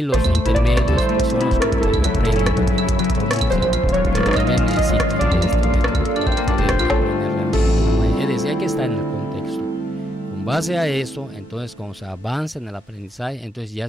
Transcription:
0.12 detuned saw bass A1, analog synth pad D3, harp A3, synth texture E4 E5, synth keys C5, closed hi-hat
0.24 detuned saw bass E2, kick, closed hi-hat, claves
0.30 analog synth pad G3
0.35 closed hi-hat, claves
0.46 detuned saw bass A1, harp E4, analog synth pad E4, closed hi-hat
0.55 synth keys D5, kick, closed hi-hat
0.66 harp A3, analog synth pad C4, closed hi-hat
0.77 kick, cross-stick, closed hi-hat
0.88 detuned saw bass D2, harp A4, closed hi-hat
0.97 synth keys C5, kick, closed hi-hat, claves
1.09 harp A3, closed hi-hat
1.20 kick, closed hi-hat
1.30 closed hi-hat
1.41 harp E4, closed hi-hat
1.51 detuned saw bass E1, kick, closed hi-hat
1.60 harp A3, synth keys A#4, cross-stick, closed hi-hat
1.72 kick, closed hi-hat
1.81 detuned saw bass F#1, analog synth pad C#3, harp E4, synth keys A4, closed hi-hat
1.93 detuned saw bass C#2, kick, closed hi-hat, claves
2.02 analog synth pad F#3, harp F#3, closed hi-hat, claves
2.15 detuned saw bass F#1, kick, closed hi-hat
2.24 synth keys A4, closed hi-hat
2.32 harp C#4, closed hi-hat
2.36 analog synth pad B3, closed hi-hat
2.39 closed hi-hat
2.46 kick, cross-stick, closed hi-hat, claves
2.52 kick
2.57 detuned saw bass B1, harp F#3, kick, closed hi-hat
2.62 kick
2.67 kick, closed hi-hat
2.78 harp E4, closed hi-hat, claves
2.88 kick, closed hi-hat
2.99 harp F#3, closed hi-hat, claves
3.04 closed hi-hat
3.10 kick, closed hi-hat
3.15 closed hi-hat
3.20 closed hi-hat
3.31 harp C#4, cross-stick, closed hi-hat
3.33 closed hi-hat
3.36 closed hi-hat
3.39 closed hi-hat
3.41 kick, closed hi-hat, claves
3.50 detuned saw bass D#1, analog synth pad D#3, harp F#3, synth texture F4 F5, synth keys C5, closed hi-hat
3.62 detuned saw bass A#1, analog synth pad G#3, kick, closed hi-hat, claves
3.73 harp F4, closed hi-hat, claves
3.84 detuned saw bass D#1, kick
3.89 synth keys C#5, closed hi-hat
3.94 harp F#3, closed hi-hat
3.99 analog synth pad C#4
4.05 kick, closed hi-hat
4.15 cross-stick, closed hi-hat
4.18 cross-stick
4.21 cross-stick
4.23 detuned saw bass G#1, cross-stick
4.26 analog synth pad F#3, harp D#4, cross-stick, closed hi-hat
4.29 cross-stick
4.31 cross-stick, closed hi-hat
4.34 synth keys D#5, kick, cross-stick, closed hi-hat, claves
4.40 closed hi-hat
4.47 harp F#3, closed hi-hat
4.58 kick, closed hi-hat
4.68 harp F4, closed hi-hat
4.71 closed hi-hat
4.73 closed hi-hat
4.76 synth keys D#5, kick, closed hi-hat
4.79 closed hi-hat
4.84 closed hi-hat
4.87 detuned saw bass A#1, harp F#3, closed hi-hat
4.89 closed hi-hat
5.00 kick, cross-stick, closed hi-hat
5.11 closed hi-hat
5.19 detuned saw bass A#1, harp D4, synth keys D5, closed hi-hat
5.29 detuned saw bass F2, analog synth pad D4, kick, closed hi-hat, claves
5.37 analog synth pad A4
5.42 harp A#3, closed hi-hat, claves
5.53 detuned saw bass A#1, kick, closed hi-hat
5.63 harp F4, closed hi-hat
5.74 kick, closed hi-hat
5.81 harp A#3, cross-stick, closed hi-hat
5.88 closed hi-hat
5.95 detuned saw bass D2, analog synth pad G4, kick, closed hi-hat, claves
6.05 closed hi-hat
6.16 harp D4, closed hi-hat, claves
6.21 claves
6.26 harp C4, kick, claves
6.32 claves
6.37 harp A#3, closed hi-hat, claves
6.48 harp D4, kick, closed hi-hat
6.58 detuned saw bass F1, harp C4, closed hi-hat
6.69 detuned saw bass F1, harp C5, kick, cross-stick, closed hi-hat
6.79 detuned saw bass A#1, harp F4, closed hi-hat, claves
6.90 detuned saw bass A1, analog synth pad D3, harp A3, synth keys A4, kick, snare
6.96 analog synth pad G3
7.02 analog synth pad C4
7.09 analog synth pad E4
7.53 detuned saw bass A1, harp A3, synth keys A4, kick, crash

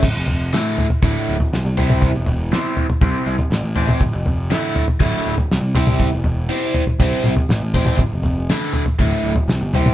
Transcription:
0.03 picked electric bass D1, kick, floor tom, crash
0.15 picked electric bass F1
0.27 picked electric bass F1, floor tom
0.53 overdriven electric guitar A2 D3 A3 E4, snare
0.78 floor tom
0.90 floor tom
1.02 picked electric bass D1, overdriven electric guitar A2 D3 A3 E4, kick, floor tom
1.29 picked electric bass D1
1.40 floor tom
1.53 picked electric bass C2, snare
1.65 picked electric bass C2
1.77 picked electric bass C2, overdriven electric guitar C4 E4 G4 C5, floor tom
1.90 floor tom, mid tom
2.01 kick, floor tom
2.15 picked electric bass E1
2.26 picked electric bass E1, floor tom
2.52 overdriven electric guitar C4 E4 G4 C5, snare
2.77 floor tom
2.90 floor tom
3.01 picked electric bass C2, overdriven electric guitar C4 E4 G4 C5, kick, floor tom
3.26 picked electric bass C2
3.39 floor tom
3.50 picked electric bass A1, snare
3.64 picked electric bass A1
3.76 overdriven electric guitar C4 E4 G4 C5, floor tom
3.89 floor tom, mid tom
4.01 picked electric bass D1, kick, floor tom
4.14 picked electric bass F1
4.26 picked electric bass F1, floor tom
4.50 overdriven electric guitar A2 D3 A3 E4, snare
4.76 floor tom
4.88 floor tom
5.00 picked electric bass D1, overdriven electric guitar A2 D3 A3 E4, kick, floor tom
5.27 picked electric bass D1
5.38 floor tom
5.51 picked electric bass C2, snare
5.61 picked electric bass C2
5.75 picked electric bass C2, overdriven electric guitar C4 E4 G4 C5, floor tom
5.87 floor tom, mid tom
6.00 kick, floor tom
6.13 picked electric bass E1
6.24 picked electric bass E1, floor tom
6.49 overdriven electric guitar C4 E4 G4 C5
6.74 floor tom
6.87 floor tom
7.00 picked electric bass C2, overdriven electric guitar C4 E4 G4 C5, kick, floor tom
7.24 picked electric bass C2, mid tom
7.37 floor tom
7.49 picked electric bass A1, snare, mid tom
7.63 picked electric bass A1
7.74 overdriven electric guitar C4 E4 G4 C5, kick, floor tom, mid tom
7.86 floor tom, mid tom
7.97 picked electric bass D1, kick, floor tom
8.13 picked electric bass F1
8.23 picked electric bass F1, floor tom
8.50 overdriven electric guitar A2 D3 A3 E4, snare
8.73 floor tom
8.86 floor tom
8.99 picked electric bass D1, overdriven electric guitar A2 D3 A3 E4, kick, floor tom
9.24 picked electric bass D1
9.36 floor tom
9.48 picked electric bass C2, snare
9.61 picked electric bass G1
9.74 picked electric bass C2, overdriven electric guitar C4 E4 G4 C5, floor tom
9.86 floor tom, mid tom

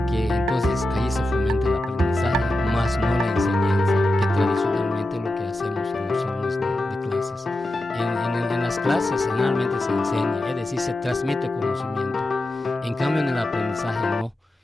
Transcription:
Already playing: upright bass C2, kora F3 D5
0.30 kora F3
0.48 kora A#4, calabash click
0.63 upright bass C2, kora C3, calabash thump, calabash click
0.81 kora A4
0.97 kora C4
1.16 kora C4
1.32 kora G4
1.50 calabash click
1.65 kora C3
1.84 calabash click
1.99 upright bass F2, kora F3, calabash thump, calabash click
2.17 kora E5
2.25 kora F5
2.33 upright bass C2, kora D5, calabash click
2.42 kora C5
2.50 kora F3 D5, calabash click
2.58 kora E5
2.67 kora C5, calabash click
2.76 kora D5
2.85 kora E5, calabash click
2.94 kora F5
3.02 kora F3 D5, calabash click
3.11 kora E5
3.19 kora D5, calabash click
3.28 kora C5
3.36 upright bass G2, kora G2 D5, calabash thump
3.45 kora C5
3.53 kora A#4, calabash click
3.62 kora A4
3.70 kora C5
3.79 kora A#4
3.88 kora G3 A4
3.96 kora G4
4.04 kora A#4
4.13 kora A4
4.22 kora G4, calabash click
4.30 kora F4
4.37 kora G2 A4
4.47 kora G4
4.56 kora F4, calabash click
4.64 kora E4
4.73 kora F3
4.91 kora D5
5.25 kora F3
5.60 kora G4
5.76 kora F3
5.94 kora D5
6.10 kora C3
6.28 kora C4
6.43 kora G4
6.62 kora C4 A#4
6.78 kora G4
7.12 kora C3
7.46 kora F3
7.65 kora F5
7.74 kora A5
7.81 kora F5
7.90 kora E5
7.99 kora F3 D5
8.07 kora C5
8.15 kora A#4
8.25 kora D5
8.34 kora C5
8.42 kora D5
8.50 kora F3 C5
8.60 kora E5
8.69 kora D5
8.77 kora C5
8.85 kora G2 A#4
8.95 kora A4
9.03 kora A#4
9.12 kora G4
9.20 kora A4
9.30 kora G4
9.38 kora G3 A4
9.47 kora F4
9.55 kora G4
9.64 kora F4
9.73 kora G4
9.81 kora E4
9.89 kora G2 F4
9.98 kora D4
10.07 kora E4
10.15 kora D4
10.23 kora F3
10.42 kora D5
10.77 kora F3
11.11 kora G4
11.28 kora F3
11.62 kora C3
11.80 kora C4
11.96 kora G4
12.14 kora C4 A#4
12.30 kora G4
12.65 kora C3
13.00 kora F3 E5
13.08 kora F5
13.18 kora G5
13.27 kora F5
13.35 kora E5
13.44 kora D5
13.53 kora F3 E5
13.60 kora F5
13.69 kora E5
13.78 kora D5
13.88 kora C5
13.96 kora A#4
14.03 kora F3 C5
14.12 kora D5

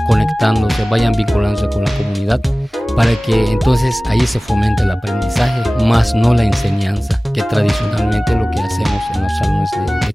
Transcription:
Already playing: analog synth bass D#2, analog synth lead G#5
0.11 analog synth bass D#3, kick, closed hi-hat
0.40 analog polysynth C#4 F4 F#4 A#4, closed hi-hat
0.55 analog synth bass D#2, analog synth lead F#5, closed hi-hat
0.70 kick, snare, clap, closed hi-hat
0.98 analog synth bass G#1, analog polysynth C#4 F4 F#4 A#4, analog synth lead F5, closed hi-hat
1.14 closed hi-hat
1.28 analog synth bass C#2, analog polysynth D#4 F4 G#4 B4, analog synth lead D#5, kick, closed hi-hat
1.57 analog synth bass C#2, closed hi-hat
1.72 closed hi-hat
1.86 analog synth bass C#3, kick, snare, clap, closed hi-hat
2.15 closed hi-hat
2.30 analog synth bass C#2, closed hi-hat
2.44 analog synth bass C#3, kick, closed hi-hat
2.73 analog polysynth D#4 F4 G#4 B4, analog synth lead C#5, closed hi-hat
2.88 analog synth bass C#2, closed hi-hat
3.02 kick, snare, clap, closed hi-hat
3.31 analog synth bass F#1, analog polysynth C4 F4 G#4 A#4, analog synth lead B4, closed hi-hat
3.46 closed hi-hat
3.61 analog synth lead A#5, kick, closed hi-hat
3.91 closed hi-hat
4.05 analog synth bass A#1, closed hi-hat
4.19 kick, snare, clap, closed hi-hat
4.48 analog synth bass C#2, analog synth lead G#5, closed hi-hat
4.63 closed hi-hat
4.78 analog synth bass F#2, analog synth lead F#5, kick, closed hi-hat
5.06 analog polysynth C4 F4 G#4 A#4, analog synth lead F5, closed hi-hat
5.21 analog synth bass A#1, closed hi-hat
5.36 analog synth lead F5, kick, snare, clap, closed hi-hat
5.65 analog synth bass C#2, analog polysynth D#4 F4 G#4 C5, analog synth lead D#5, closed hi-hat
5.80 closed hi-hat
5.88 analog synth lead E5
5.94 analog synth bass C#2, analog synth lead F5, kick, closed hi-hat
6.09 closed hi-hat
6.23 analog synth bass C#2, closed hi-hat
6.38 closed hi-hat
6.52 analog synth bass C#3, kick, snare, clap, closed hi-hat
6.67 closed hi-hat
6.81 closed hi-hat
6.96 analog synth bass C#2, closed hi-hat
7.11 kick, closed hi-hat
7.25 analog synth bass C#3, closed hi-hat
7.39 analog polysynth D#4 F4 G#4 C5, analog synth lead F5, closed hi-hat
7.54 analog synth bass C#3, analog synth lead D#5, closed hi-hat
7.69 kick, snare, clap, closed hi-hat
7.83 analog synth bass G#2, closed hi-hat
7.97 analog synth bass C#2, analog polysynth D#4 F4 G#4 C5, analog synth lead F#5, closed hi-hat
8.12 analog synth bass A#1, closed hi-hat
8.27 analog synth bass D#2, analog polysynth C#4 F4 F#4 A#4, kick, closed hi-hat
8.57 analog synth lead A#5, closed hi-hat
8.71 analog synth bass F#2, closed hi-hat
8.85 analog synth lead G#5, kick, snare, clap, closed hi-hat
9.14 analog synth bass D#2, analog synth lead G#5, closed hi-hat
9.29 closed hi-hat
9.43 analog synth bass D#3, kick, closed hi-hat
9.72 analog polysynth C#4 F4 F#4 A#4, closed hi-hat
9.87 analog synth bass D#2, analog synth lead F#5, closed hi-hat
10.02 kick, snare, clap, closed hi-hat

